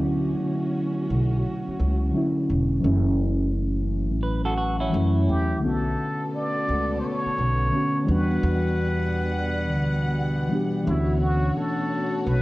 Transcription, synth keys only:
Already playing: D3 F#3 A3 C#4 E4
2.11 D3 F#3 A3
2.15 C#4 E4
2.81 E3 F#3 A3
2.85 C#4 E4
4.90 E3 F#3 A3
4.95 C#4 E4
5.59 D3 A3 B3
5.64 C#4 F#4
7.70 D3 A3 B3
7.74 C#4 F#4
8.04 E3 G3 B3
8.09 D4 F#4
10.48 E3 G3 B3
10.53 D4 G4
10.83 E3 A3 C#4
10.88 D4 F#4

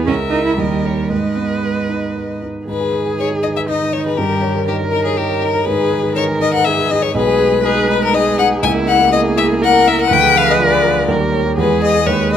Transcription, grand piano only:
Already playing: E2 E4 G#4
0.07 C#2
0.32 E4 A#4
0.58 D#2
0.84 D#4 A#4
1.10 G#2
1.36 B3
1.63 B4
1.89 D#4
2.16 B4
2.42 D#4
2.68 G#2
2.80 G#4
2.93 B4
3.06 G#4
3.19 D#4
3.31 G#4
3.44 D#4
3.56 B4
3.68 D#4
3.81 B4
3.93 D#4
4.06 G#4
4.18 G2
4.30 A#4
4.42 C#5
4.55 A#4
4.68 D#4
4.81 A#4
4.93 D#4
5.05 C#5
5.17 D#4
5.30 C#5
5.42 D#4
5.54 A#4
5.67 G#2
5.78 G#4
5.90 B4
6.03 G#4
6.16 D#4
6.28 G#4
6.40 D#4
6.53 B4
6.66 D#4
6.79 B4
6.91 D#4
7.03 G#4
7.15 B1
7.27 G#4
7.40 B4
7.52 G#4
7.64 D#4
7.75 G#4
7.89 D#4
8.00 B4
8.13 D#4
8.26 B4
8.38 D#4
8.50 G#4
8.62 C#2
8.74 A#4
8.87 E4
8.99 A#4
9.11 E4
9.24 A#4
9.36 E4
9.49 A#4
9.61 E4
9.73 A#4
9.86 E4
9.98 A#4
10.11 D2
10.23 G#4
10.35 B4
10.48 G#4
10.59 F4
10.71 G#4
10.84 F4
10.96 B4
11.08 D#2
11.20 G4
11.32 C#5
11.45 G4
11.57 E2
11.70 G#4
11.82 B4
11.94 G#4
12.06 D#2
12.20 G#4
12.33 B4

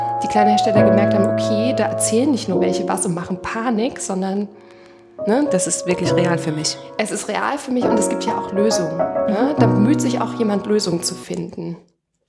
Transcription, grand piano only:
Already playing: A#2 G#3 E4 C#5
0.75 A2 G3 B4 C#5
2.52 F#3 C#4 F4 A#4
5.19 D#5
5.46 C#5
5.90 A#4
6.04 C#3 C#4 E4 B4
7.81 F#3 C#4 E4 A4
7.91 A#4
8.27 A#4 A#5
8.56 C#5
8.71 D#5 G#5
8.99 E5 F#5
9.15 C#5 E5
9.43 A#4
9.57 B2 B3 D#4 A#4

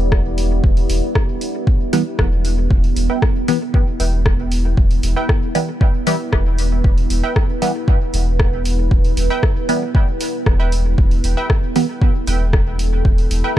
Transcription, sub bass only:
Already playing: E1
0.64 E1
0.90 E1
2.19 E1
2.71 E1
2.96 E1
4.00 E1
4.77 E1
5.03 E1
6.33 E1
6.84 E1
7.10 E1
8.14 E1
8.91 E1
9.17 E1
10.46 E1
10.98 E1
11.24 E1
12.27 E1
13.05 E1
13.31 E1

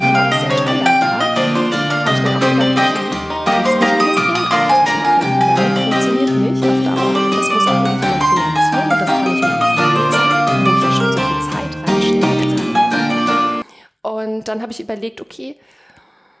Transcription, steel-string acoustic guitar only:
Already playing: C3
0.32 D3
0.66 C3
1.01 A#2
1.36 D3 A#3 D4 F4
1.55 D4 F4
1.72 D3 A#3 D4 F4
2.06 C3
2.42 C3
2.77 D3
3.12 D#3
3.46 G3 A#3 D#4 G4
3.81 G3 A#3 D#4 G4
4.00 D#4 G4
4.18 A#2
4.52 D3 A#3 D4 F4
4.86 D3 A#3 D4 F4
5.06 D4 F4
5.22 C3
5.55 D#3 G3 C4 G4
5.75 C4 G4
5.91 D#3 G3 C4 G4
6.10 C4 G4
6.27 C3
6.62 D#3 G3 C4 G4
6.80 C4 G4
6.97 D#3 G3 C4 G4
7.32 G2
7.67 C3
8.02 D3
8.36 D#3
8.72 G2
9.07 C3
9.42 A#2
9.76 D3 A#3 D4 F4
10.12 D3 A#3 D4 F4
10.47 C3
10.81 C3
11.17 D3
11.52 D#3
11.86 G3 A#3 D#4 G4
12.21 G3 A#3 D#4 G4
12.57 A#2
12.90 D3 A#3 D4 F4
13.09 D4 F4
13.26 D3 A#3 D4 F4

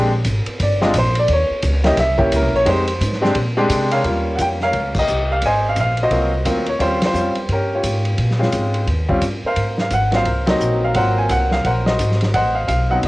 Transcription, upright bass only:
Already playing: A#1
0.25 G#1
0.46 muted upright bass stroke
0.60 G1
0.94 A#1
1.29 D#2
1.50 muted upright bass stroke
1.63 C#2
1.97 C2
2.32 C#2
2.42 C2
2.53 A#1
2.66 F2
3.01 G#2
3.35 A#2
3.70 C3
4.04 D#2
4.38 F2
4.74 C#2
5.09 C2
5.43 G#1
5.76 A#1
6.10 C2
6.45 D2
6.80 D#2
7.14 F2
7.36 muted upright bass stroke
7.48 G2
7.83 G#2
8.18 A#2
8.53 G#2
8.87 D#2
9.22 G2
9.44 muted upright bass stroke
9.56 G#2
9.91 G#1
10.26 C2
10.60 A#1
10.95 G#1
11.29 C2
11.65 A#1
11.99 G#1
12.34 A1
12.68 B1
13.03 C2

